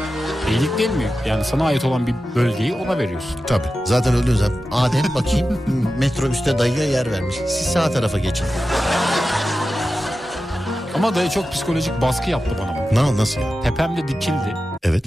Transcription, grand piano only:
0.00 0.23 D#3 medium
0.00 0.23 D#4 medium
0.00 0.23 D#5 medium
0.27 0.40 G3 medium
0.27 0.41 G4 medium
0.27 0.41 A#4 medium
0.42 0.67 D#3 medium
0.42 0.67 D#4 medium
0.42 0.67 D#5 medium
0.72 0.97 A3 medium
0.72 0.98 A4 medium
0.72 0.98 C5 medium
1.03 1.15 C#3 medium
1.03 1.16 C#4 medium
1.03 1.16 C#5 medium
1.32 1.45 F3 medium
1.32 1.45 F4 medium
1.32 1.46 G#4 medium
1.47 1.60 F3 medium
1.47 1.60 F4 medium
1.47 1.60 G#4 medium
1.63 1.88 C#3 medium
1.63 1.88 C#4 medium
1.63 1.88 C#5 medium
1.92 2.17 F3 medium
1.92 2.17 F4 medium
1.92 2.18 G#4 medium
2.23 2.36 D#3 medium
2.23 2.36 D#4 medium
2.23 2.36 F4 medium
2.38 2.51 C3 medium
2.38 2.51 C4 medium
2.38 2.51 C5 medium
2.53 2.78 D#3 medium
2.53 2.78 D#4 medium
2.53 2.79 F4 medium
2.84 3.08 B2 medium
2.84 3.09 B3 medium
2.84 3.09 B4 medium
3.14 3.39 D3 medium
3.14 3.39 D4 medium
3.14 3.39 E4 medium
3.44 3.68 C#3 medium
3.44 3.69 C#4 medium
3.44 3.69 C#5 medium
3.74 3.86 F#3 medium
3.74 3.87 F#4 medium
3.74 3.87 A#4 medium
3.89 4.01 F#3 medium
3.89 4.02 F#4 medium
3.89 4.02 A#4 medium
4.04 4.29 C#3 medium
4.04 4.29 C#4 medium
4.04 4.29 C#5 medium
4.35 4.59 F#3 medium
4.35 4.60 F#4 medium
4.35 4.60 A#4 medium
4.65 4.77 D#3 medium
4.65 4.77 D#4 medium
4.65 4.77 F4 medium
4.80 4.92 C3 medium
4.80 4.92 C4 medium
4.80 4.92 C5 medium
4.95 5.19 D#3 medium
4.95 5.20 D#4 medium
4.95 5.20 F4 medium
5.25 5.49 C3 medium
5.25 5.50 C4 medium
5.25 5.50 C5 medium
5.54 5.79 D#3 medium
5.54 5.79 D#4 medium
5.54 5.80 F4 medium
5.85 6.09 C#3 medium
5.85 6.09 C#4 medium
5.85 6.10 C#5 medium
6.15 6.27 F3 medium
6.15 6.28 F4 medium
6.15 6.28 G#4 medium
6.30 6.42 F3 medium
6.30 6.42 F4 medium
6.30 6.43 G#4 medium
6.45 6.70 B2 medium
6.45 6.70 B3 medium
6.45 6.70 B4 medium
6.75 7.00 D#3 medium
6.75 7.00 D#4 medium
6.75 7.00 F4 medium
7.05 7.17 D#3 medium
7.05 7.18 D#4 medium
7.05 7.18 F#4 medium
7.21 7.33 C3 medium
7.21 7.33 C4 medium
7.21 7.33 C5 medium
7.36 7.60 D#3 medium
7.36 7.60 D#4 medium
7.36 7.60 F#4 medium
7.66 7.90 C3 medium
7.66 7.90 C4 medium
7.66 7.90 C5 medium
7.95 8.20 D#3 medium
7.95 8.20 D#4 medium
7.95 8.20 F4 medium
8.26 8.50 C#3 medium
8.26 8.50 C#4 medium
8.26 8.50 C#5 medium
8.54 8.67 F3 medium
8.54 8.67 F4 medium
8.54 8.68 G#4 medium
8.70 8.82 F3 medium
8.70 8.82 F4 medium
8.70 8.83 G#4 medium
8.85 9.10 C#3 medium
8.85 9.10 C#4 medium
8.85 9.10 C#5 medium
9.15 9.40 F3 medium
9.15 9.40 F4 medium
9.15 9.40 G#4 medium
9.45 9.57 D#3 medium
9.45 9.58 D#4 medium
9.45 9.58 F#4 medium
9.60 9.72 B2 medium
9.60 9.73 B3 medium
9.60 9.73 B4 medium
9.75 10.00 D#3 medium
9.75 10.00 D#4 medium
9.75 10.00 F#4 medium
10.06 10.30 B2 medium
10.06 10.30 B3 medium
10.06 10.30 B4 medium
10.35 10.60 F3 medium
10.35 10.60 F4 medium
10.35 10.60 G#4 medium
10.66 10.78 A#2 medium
10.66 10.78 A#3 medium
10.66 10.78 A#4 medium
10.81 10.93 C#3 medium
10.81 10.93 C#4 medium
10.81 10.93 F4 medium
10.95 11.20 A#2 medium
10.95 11.21 A#3 medium
10.95 11.21 A#4 medium
11.25 11.50 C#3 medium
11.25 11.50 C#4 medium
11.25 11.50 F4 medium
11.56 11.81 C#3 medium
11.56 11.81 C#4 medium
11.56 11.81 F4 medium
11.86 11.98 A#2 medium
11.86 11.98 A#3 medium
11.86 11.99 A#4 medium
12.02 12.26 A#2 medium
12.02 12.26 A#3 medium
12.02 12.26 A#4 medium
12.32 12.44 C#3 medium
12.32 12.44 C#4 medium
12.32 12.44 F4 medium
12.46 12.70 A#2 medium
12.46 12.71 A#3 medium
12.46 12.71 A#4 medium
12.76 13.00 C#3 medium
12.76 13.00 C#4 medium
12.76 13.01 D#4 medium
13.06 13.18 C3 medium
13.06 13.18 C4 medium
13.06 13.19 C5 medium
13.21 13.33 D#3 medium
13.21 13.33 D#4 medium
13.21 13.34 G4 medium
13.36 13.61 C3 medium
13.36 13.61 C4 medium
13.36 13.61 C5 medium
13.66 13.91 D#3 medium
13.66 13.91 D#4 medium
13.66 13.91 G4 medium
13.96 14.21 D#3 medium
13.96 14.21 D#4 medium
13.96 14.21 G4 medium
14.25 14.38 A#2 medium
14.25 14.38 A#3 medium
14.25 14.39 A#4 medium
14.41 14.66 A#2 medium
14.41 14.66 A#3 medium
14.41 14.66 A#4 medium
14.71 14.78 C#3 medium
14.71 14.78 C#4 medium
14.71 14.78 E4 medium

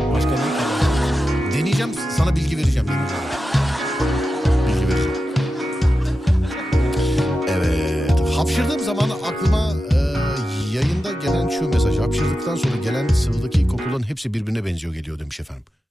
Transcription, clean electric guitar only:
0.15 0.35 B3 medium
0.15 0.36 D#4 medium
0.15 0.36 F#4 medium
0.15 0.35 G#4 loud
0.36 1.10 B3 medium
0.36 1.10 C#4 medium
0.36 1.10 F4 medium
0.36 1.10 G#4 loud
1.27 1.62 B3 loud
1.27 1.62 C#4 medium
1.27 1.62 F4 loud
1.27 1.62 A#4 loud
1.96 2.30 B3 medium
1.96 2.30 C#4 medium
1.96 2.30 F4 medium
1.96 2.30 G#4 loud
2.64 muted clean electric guitar stroke soft
2.88 3.33 B3 medium
2.88 3.33 C#4 loud
2.88 3.33 F4 loud
2.88 3.33 G#4 loud
3.78 3.98 B3 medium
3.78 4.00 C#4 medium
3.78 4.00 F4 medium
3.78 4.00 G#4 loud
3.99 4.73 B3 medium
3.99 4.73 D#4 medium
3.99 4.73 F#4 medium
3.99 4.74 A#4 loud
4.91 5.25 B3 loud
4.91 5.25 D#4 medium
4.91 5.25 F#4 loud
4.91 5.26 A#4 loud
5.60 5.94 B3 medium
5.60 5.94 D#4 medium
5.60 5.94 F#4 medium
5.60 5.94 A#4 loud
6.27 muted clean electric guitar stroke soft
6.51 6.96 B3 loud
6.51 6.96 D#4 medium
6.51 6.96 F#4 medium
6.51 6.97 A#4 loud
7.41 7.98 B3 medium
7.41 7.98 D#4 medium
7.41 7.98 F#4 medium
7.41 7.98 A#4 medium
8.55 8.89 C#4 loud
8.55 8.89 D#4 medium
8.55 8.89 F#4 loud
8.55 8.89 A#4 loud
9.24 9.57 C#4 medium
9.24 9.57 D#4 medium
9.24 9.57 F#4 medium
9.24 9.58 G#4 loud
9.91 muted clean electric guitar stroke soft
10.15 10.60 C#4 loud
10.15 10.60 D#4 medium
10.15 10.60 F#4 loud
10.15 10.60 A#4 loud
11.06 11.62 C#4 medium
11.06 11.62 D#4 medium
11.06 11.62 F#4 medium
11.06 11.62 A#4 loud
12.18 12.53 B3 loud
12.18 12.53 D#4 medium
12.18 12.53 F#4 loud
12.18 12.53 G#4 loud
12.87 13.21 B3 medium
12.87 13.21 D#4 medium
12.87 13.21 F#4 medium
12.87 13.21 G#4 medium
13.55 muted clean electric guitar stroke soft
13.79 13.97 B3 medium
13.79 13.97 D#4 loud
13.79 13.97 F#4 loud
13.79 13.97 G#4 loud

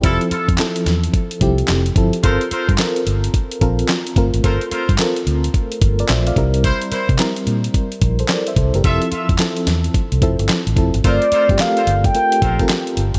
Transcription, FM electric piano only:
0.04 0.45 F3 medium
0.04 0.45 C4 medium
0.04 0.46 E4 medium
0.04 0.12 G4 medium
0.11 0.49 A4 medium
0.59 1.17 F3 medium
0.59 1.17 C4 medium
0.59 1.18 E4 medium
0.59 1.18 A4 medium
1.41 1.83 F3 medium
1.41 1.83 C4 medium
1.41 1.83 E4 medium
1.41 1.83 G4 loud
1.96 2.18 F3 medium
1.96 2.18 C4 medium
1.96 2.18 E4 medium
1.96 2.18 A4 medium
2.24 2.66 C4 medium
2.24 2.66 F4 medium
2.24 2.65 A4 medium
2.24 2.66 A#4 medium
2.79 3.38 C4 medium
2.79 3.38 F4 medium
2.79 3.37 A4 medium
2.79 3.38 A#4 loud
3.61 4.03 C4 medium
3.61 4.03 F4 medium
3.61 4.03 A4 medium
3.61 4.03 A#4 loud
4.17 4.38 A3 medium
4.17 4.38 C4 medium
4.17 4.38 F4 medium
4.17 4.39 A#4 medium
4.44 4.86 C4 medium
4.44 4.86 F4 medium
4.44 4.86 A4 medium
4.44 4.86 A#4 medium
4.99 5.58 C4 medium
4.99 5.58 F4 medium
4.99 5.58 A4 medium
4.99 5.55 A#4 medium
6.00 6.09 A#4 medium
6.00 6.09 D5 medium
6.10 6.26 C5 medium
6.10 6.26 E5 medium
6.27 6.53 D5 medium
6.27 6.53 F5 medium
6.37 7.06 G3 medium
6.37 7.06 C4 medium
6.37 7.06 E4 medium
6.37 7.06 A#4 loud
7.19 7.78 G3 medium
7.19 7.78 C4 medium
7.19 7.78 E4 medium
7.19 7.78 A#4 loud
8.20 8.29 A4 medium
8.20 8.29 C5 medium
8.30 8.47 A#4 medium
8.30 8.46 D5 medium
8.48 8.57 C5 medium
8.48 8.57 E5 medium
8.58 8.74 A4 medium
8.58 8.74 C5 medium
8.75 9.01 G4 medium
8.75 9.01 A#4 medium
8.84 9.26 F3 medium
8.84 9.26 C4 medium
8.84 9.26 E4 medium
8.84 9.26 A4 medium
9.39 9.98 F3 medium
9.39 9.98 C4 medium
9.39 9.98 E4 medium
9.39 9.98 A4 medium
10.22 10.63 F3 medium
10.22 10.64 C4 medium
10.22 10.64 E4 medium
10.22 10.64 A4 medium
10.77 10.99 F3 medium
10.77 10.99 C4 medium
10.77 10.99 E4 medium
10.77 10.99 A4 medium
11.05 11.34 A3 medium
11.05 11.34 C4 medium
11.05 11.34 F4 medium
11.05 11.35 A#4 medium
11.50 11.57 A3 medium
11.50 11.57 C4 medium
11.50 11.57 F4 medium
11.50 11.57 G4 medium
11.60 12.01 C4 medium
11.60 12.01 F4 medium
11.60 12.01 A4 medium
11.60 12.02 A#4 medium
12.15 12.44 A3 medium
12.15 12.44 C4 medium
12.15 12.44 F4 medium
12.15 12.44 A#4 medium
12.60 13.06 C4 medium
12.60 13.06 F4 medium
12.60 13.06 A4 medium
12.60 13.07 A#4 medium

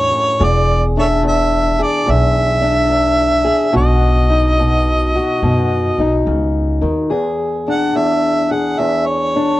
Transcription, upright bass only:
0.00 0.11 E2 medium
0.40 1.80 E1 loud
2.08 3.48 B1 medium
3.76 5.16 B1 medium
5.42 5.90 F#2 medium
5.98 6.24 B1 medium
6.27 6.79 C#2 medium
6.82 7.08 D#2 medium

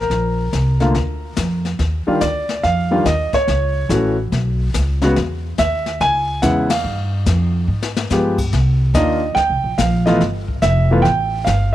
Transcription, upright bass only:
0.10 0.51 A#1 medium
0.53 0.94 C2 medium
0.94 1.36 D2 medium
1.37 1.78 F2 medium
1.79 2.05 D#2 medium
2.07 muted upright bass stroke soft
2.21 2.62 D2 medium
2.64 3.04 F2 medium
3.05 3.31 D#2 medium
3.33 muted upright bass stroke soft
3.48 3.89 C#2 medium
3.89 4.30 A1 medium
4.32 4.73 B1 medium
4.74 5.15 C#2 medium
5.16 5.57 E2 medium
5.58 5.99 D#2 medium
6.00 6.41 C#2 medium
6.43 6.83 E2 medium
6.84 7.25 G2 medium
7.26 7.67 F2 medium
7.68 8.09 G#2 medium
8.10 8.51 G2 medium
8.52 8.93 C2 medium
8.94 9.35 D#2 medium
9.36 9.51 D2 medium
9.50 9.63 C2 medium
9.64 9.77 A#1 medium
9.78 10.19 A#1 medium
10.21 10.61 G1 medium
10.62 11.03 F1 medium
11.05 11.46 A1 medium
11.47 11.75 G1 medium

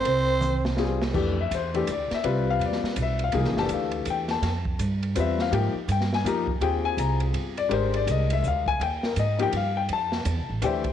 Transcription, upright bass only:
0.05 1.10 C2 medium
1.15 1.50 F2 medium
1.51 1.86 E2 medium
1.88 2.09 D2 medium
2.11 muted upright bass stroke soft
2.24 2.59 C2 medium
2.59 2.81 E2 medium
2.82 muted upright bass stroke soft
2.96 3.32 B1 medium
3.33 3.45 C2 medium
3.45 3.56 A1 medium
3.57 3.69 F1 medium
3.69 4.05 D2 medium
4.06 4.41 E2 medium
4.42 4.78 F2 medium
4.79 5.14 G2 medium
5.16 5.51 E2 medium
5.52 5.73 G#2 medium
5.74 muted upright bass stroke soft
5.88 6.23 G2 loud
6.24 6.60 F2 medium
6.60 6.96 D#2 medium
6.97 7.33 C2 medium
7.34 7.69 G1 medium
7.71 8.06 G#1 medium
8.07 8.42 C2 medium
8.43 8.79 D2 medium
8.80 9.15 D#2 medium
9.16 9.52 G#2 medium
9.53 9.88 G2 medium
9.89 10.24 F2 medium
10.25 10.39 E2 loud
10.37 10.49 C2 medium
10.50 10.61 A1 medium
10.62 10.93 D2 medium

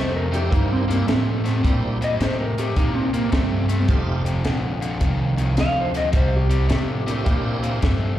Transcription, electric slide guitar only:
0.00 0.15 C5 medium
0.16 0.34 A#4 medium
0.35 0.52 G4 medium
0.54 0.71 D#4 medium
0.73 0.90 C4 medium
0.92 1.09 A#3 medium
1.10 1.64 C4 medium
2.04 2.21 D#5 medium
2.23 2.40 C5 medium
2.41 2.58 A#4 medium
2.59 2.77 G4 medium
2.77 2.95 D#4 medium
2.95 3.13 C4 medium
3.14 3.32 A#3 medium
3.33 3.87 C4 medium
5.61 5.77 F5 loud
5.81 5.97 C5 medium
5.97 6.14 D#5 medium
6.16 6.33 C5 medium
6.36 7.44 G4 medium

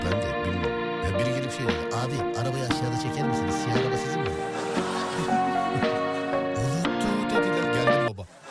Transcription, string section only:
0.00 2.66 D3 medium
0.00 2.66 F3 medium
0.00 2.67 A#3 medium
0.00 2.66 F4 medium
2.70 4.76 D#3 medium
2.70 4.76 G3 medium
2.70 6.80 A#3 medium
2.70 4.76 G4 medium
4.78 6.83 C#3 medium
4.78 6.83 F#3 medium
4.78 6.83 F#4 medium
6.85 8.08 D3 medium
6.85 8.08 F3 medium
6.85 8.08 A#3 medium
6.85 8.08 F4 medium

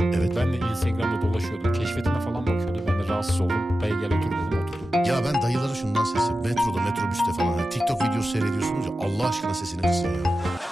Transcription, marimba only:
4.94 5.35 F5 loud
5.34 5.98 G#5 medium
5.96 6.17 C6 medium
6.17 6.56 A#5 medium
6.58 6.95 A#5 loud
7.19 7.28 A#5 medium
7.40 7.81 G#5 loud
7.80 7.89 F5 medium
8.01 8.58 G#5 medium
9.83 10.26 F5 medium
10.25 10.57 G#5 medium

